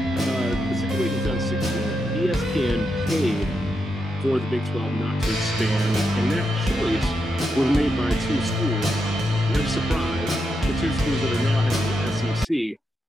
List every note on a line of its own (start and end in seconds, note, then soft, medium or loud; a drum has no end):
0.00 0.10 E2 medium
0.00 2.31 C3 medium
0.00 2.31 G3 medium
0.00 2.32 G3 medium
0.00 2.31 C4 medium
0.00 2.32 C4 medium
0.00 2.31 E4 medium
0.00 2.31 G4 medium
0.00 0.16 E5 loud
0.17 0.47 G2 medium
0.17 0.91 E5 medium
0.17 snare loud
0.17 open hi-hat soft
0.53 0.83 A2 medium
0.53 kick medium
0.89 1.50 G2 medium
0.89 2.34 C5 medium
0.89 open hi-hat soft
1.25 kick medium
1.60 1.92 E2 medium
1.60 snare loud
1.60 open hi-hat soft
1.98 2.28 A1 medium
2.32 2.64 B1 medium
2.32 5.21 G2 medium
2.32 5.21 D3 medium
2.32 5.22 G3 loud
2.32 2.57 G#3 medium
2.32 2.57 C4 medium
2.32 2.57 D#4 medium
2.32 2.57 G#4 medium
2.32 3.02 B4 medium
2.32 kick loud
2.32 open hi-hat soft
2.58 5.20 D3 medium
2.58 5.21 B3 medium
2.58 5.21 D4 medium
2.58 5.21 G4 medium
2.70 3.00 B1 medium
2.70 kick medium
3.06 3.36 F#2 medium
3.06 snare loud
3.06 open hi-hat medium
3.42 3.73 B1 medium
3.42 kick medium
5.20 5.57 A1 medium
5.20 5.58 A2 medium
5.20 8.07 A3 medium
5.20 5.58 A3 loud
5.20 8.07 E4 medium
5.20 8.07 A4 medium
5.20 kick loud
5.20 crash loud
5.20 crash medium
5.58 5.93 A1 medium
5.58 5.88 A2 medium
5.58 crash medium
5.78 snare soft
5.94 6.28 G1 medium
5.94 6.30 G2 medium
5.94 6.30 G3 loud
5.94 snare loud
5.94 crash medium
6.30 6.65 A1 medium
6.30 6.60 A2 medium
6.30 crash medium
6.66 7.01 C2 medium
6.66 7.02 C3 medium
6.66 7.02 C4 loud
6.66 kick loud
6.66 crash medium
7.03 7.71 E2 medium
7.03 7.74 E3 medium
7.03 7.74 E4 loud
7.03 kick loud
7.03 crash medium
7.38 snare loud
7.38 crash medium
7.74 8.08 C2 medium
7.74 8.10 C3 loud
7.74 8.10 C4 loud
7.74 kick loud
7.74 crash medium
8.09 8.45 A1 medium
8.09 8.45 A2 medium
8.09 10.95 A3 medium
8.09 8.46 A3 loud
8.09 10.95 E4 medium
8.09 10.95 A4 medium
8.09 kick loud
8.09 crash medium
8.46 8.80 A1 medium
8.46 8.75 A2 medium
8.46 crash medium
8.82 9.17 G1 loud
8.82 9.18 G2 medium
8.82 9.18 G3 medium
8.82 snare loud
8.82 crash medium
9.18 9.52 A1 medium
9.18 9.48 A2 medium
9.18 crash medium
9.55 9.88 C2 medium
9.55 9.90 C3 medium
9.55 9.90 C4 loud
9.55 kick loud
9.55 crash medium
9.91 10.59 E2 loud
9.91 10.61 E3 loud
9.91 10.62 E4 loud
9.91 kick loud
9.91 crash medium
10.27 snare loud
10.27 crash medium
10.62 10.96 C2 medium
10.62 10.97 C3 medium
10.62 10.97 C4 loud
10.62 kick loud
10.62 crash medium
10.97 11.32 A1 loud
10.97 11.33 A2 loud
10.97 12.45 A3 medium
10.97 11.34 A3 loud
10.97 12.45 E4 medium
10.97 12.45 A4 medium
10.97 kick loud
10.97 crash medium
11.34 11.68 A1 medium
11.34 11.63 A2 medium
11.34 crash medium
11.70 12.03 G1 loud
11.70 12.05 G2 loud
11.70 12.05 G3 loud
11.70 snare loud
11.70 crash medium
12.06 12.40 A1 medium
12.06 12.35 A2 medium
12.06 crash medium
12.42 12.45 C3 loud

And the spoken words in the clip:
Uh, the situation in 2016, ESPN paid for the Big 12 not to expand, and that choice was made by two schools. No surprise, the two schools that are now headed to the SEC.